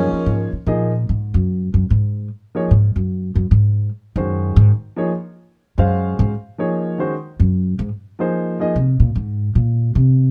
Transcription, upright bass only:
Already playing: F#2
0.12 muted upright bass stroke
0.26 G#2
0.53 muted upright bass stroke
0.66 A#2
1.09 G#2
1.34 F#2
1.74 F#2
1.90 G#2
2.71 G#2
2.96 F#2
3.35 F#2
3.51 G#2
4.16 F#2
4.56 G#2
5.78 F#2
6.19 G#2
7.40 F#2
7.79 G#2
8.76 C3
9.00 A#2
9.15 G#2
9.55 A#2
9.95 C3

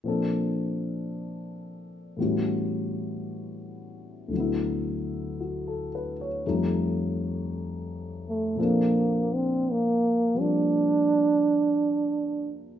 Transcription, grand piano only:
0.04 A#2 F3 C4 D4
0.08 A4
2.17 A2 E3 G3 B3
2.21 C#4 F#4
4.28 D2 D3
4.33 F#3 B3
4.40 E4
5.40 F#4
5.68 A4
5.95 B4
6.21 C#5
6.46 F2 F3 G3 A3 D#4
8.56 A#2 F3 A4
8.60 C4 D4
10.34 F3 G3 A#3 C4

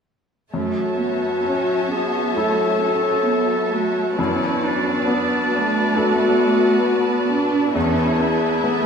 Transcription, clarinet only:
0.54 F#4
1.90 G#4
2.35 A4
3.73 F#4
4.18 E4
4.64 D4
5.96 F#4
7.75 G#4

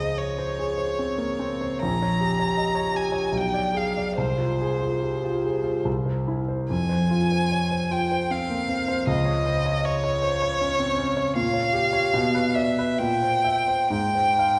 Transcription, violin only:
Already playing: D#5
0.18 C#5
1.81 A#5
2.96 G#5
3.37 G5
3.77 F5
4.18 C5
6.71 G#5
7.91 G5
8.31 F5
9.08 D#5
9.85 C#5
11.36 F5
12.55 E5
12.98 G5
13.91 G5

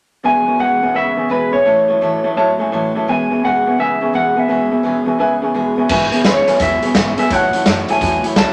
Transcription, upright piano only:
0.24 B4 E5 G#5
0.48 B4 E5 G#5
0.59 B4 E5 G#5
0.82 B4 E5 G#5
0.94 B4 E5 F#5
1.17 B4 E5 G#5
1.29 B4 E5 G#5
1.52 B4 E5 G#5
1.65 C#5 E5 A5
1.89 C#5 E5 A5
2.01 C#5 E5 A5
2.24 C#5 E5 A5
2.37 C#5 E5 A5
2.59 C#5 E5 G#5
2.72 C#5 E5 A5
2.96 C#5 E5 A5
3.09 B4 E5 G#5
3.31 B4 E5 G#5
3.44 B4 E5 G#5
3.67 B4 E5 G#5
3.80 B4 E5 G#5
4.02 B4 E5 G#5
4.14 B4 E5 G#5
4.36 B4 E5 G#5
4.48 B4 E5 G#5
4.71 B4 E5 G#5
4.83 B4 E5 G#5
5.07 B4 E5 G#5
5.20 B4 E5 G#5
5.42 B4 E5 G#5
5.56 B4 E5 G#5
5.77 B4 E5 G#5
5.90 B4 E5 G#5
6.11 B4 E5 G#5
6.47 B4 E5 G#5
6.60 B4 E5 G#5
6.84 B4 E5 G#5
6.96 B4 E5 G#5
7.18 B4 E5 G#5
7.31 C#5 E5 A5
7.54 C#5 E5 A5
7.67 C#5 E5 A5
7.89 C#5 E5 A5
8.01 C#5 E5 A5
8.25 C#5 E5 B5
8.37 C#5 E5 A5

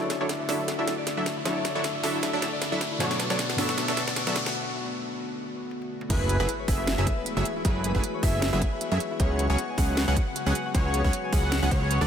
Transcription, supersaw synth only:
Already playing: F#3 D4 E4 A4 C#5
0.21 F#3 D4 E4 A4 C#5
0.49 F#3 D4 E4 A4 E5
0.79 F#3 D4 E4 A4 E5
1.17 F#3 D4 E4 A4 E5
1.45 F#3 D4 E4 A4 C#5
1.75 F#3 D4 E4 A4 C#5
2.04 F#3 D4 E4 A4 E5
2.33 F#3 D4 E4 A4 E5
2.72 F#3 D4 E4 A4 E5
3.00 F#3 B3 D4 A4 C#5
3.30 F#3 B3 D4 A4 C#5
3.58 F#3 B3 D4 A4 E5
3.88 F#3 B3 D4 A4 E5
4.27 F#3 B3 D4 A4 E5
6.10 F#3 A3 E4 G#4 B4
6.40 F#3 A3 E4 G#4 B4
6.68 F#3 A3 E4 G#4 E5
6.98 F#3 A3 E4 G#4 E5
7.37 F#3 A3 E4 G#4 E5
7.65 F#3 A3 E4 G#4 B4
7.95 F#3 A3 E4 G#4 B4
8.23 F#3 A3 E4 G#4 E5
8.53 F#3 A3 E4 G#4 E5
8.92 F#3 A3 E4 G#4 E5
9.20 F#3 B3 C#4 G#4 C#5
9.50 F#3 B3 C#4 G#4 C#5
9.78 F#3 B3 C#4 G#4 F#5
10.08 F#3 B3 C#4 G#4 F#5
10.46 F#3 B3 C#4 G#4 F#5
10.75 F#3 B3 C#4 G#4 C#5
11.05 F#3 B3 C#4 G#4 C#5
11.33 F#3 B3 C#4 G#4 F#5
11.63 F#3 B3 C#4 G#4 F#5
11.71 F#3 B3 C#4 G#4 C#5
12.01 F#3 D4 E4 A4 D5

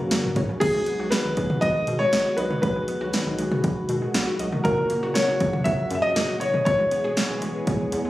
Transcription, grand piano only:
Already playing: A#4
0.60 G#4
1.11 B4
1.61 D#5
1.99 C#5
2.37 B4
2.62 B4
4.64 A#4
5.14 C#5
5.64 E5
5.95 E5
6.02 D#5
6.40 C#5
6.65 C#5

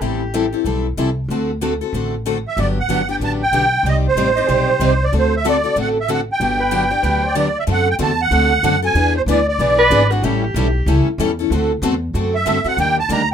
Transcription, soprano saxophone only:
0.00 G4
4.36 D#5
4.48 G4
6.60 B4
6.91 D5
7.03 B4
7.22 C5
7.36 D5
9.78 B4
10.10 F#4
10.23 G4
10.43 G4

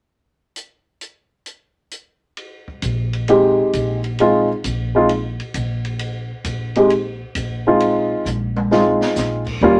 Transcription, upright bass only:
2.82 A#1
3.74 A#1
4.64 A#1
5.54 A#1
6.44 A#1
7.35 A#1
8.25 A#1
9.16 A#1
9.61 D#2

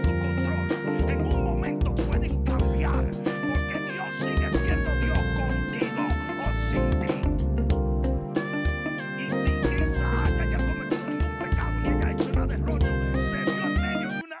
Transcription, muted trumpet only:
Already playing: A#4
3.27 D5
3.90 C5
4.22 D#5
4.54 C#5
4.85 C5
5.50 C5
5.82 A4
8.36 D5
9.00 C5
9.32 D#5
9.63 C#5
9.90 C#5
9.95 C5
10.58 C5
10.91 A4
12.84 C5
13.15 D#5
13.78 F5
14.04 F#5
14.10 G5

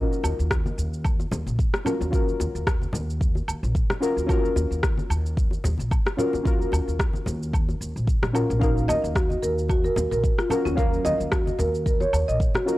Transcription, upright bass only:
0.24 D#2
0.39 D#2
0.78 D#2
1.32 D#2
1.47 A#1
2.00 D#2
2.40 D#2
2.55 D#2
2.94 D#2
3.48 D#2
3.63 A#1
4.17 D#2
4.56 D#2
4.71 D#2
5.10 D#2
5.64 D#2
5.79 A#1
6.33 D#2
6.73 D#2
6.87 D#2
7.26 D#2
7.81 D#2
7.96 A#1
8.23 A#1
8.50 A#1
8.89 D#2
9.04 D#2
9.43 D#2
9.96 D#2
10.11 A#1
10.65 D#2
11.05 D#2
11.20 D#2
11.59 D#2
12.13 D#2
12.28 A#1

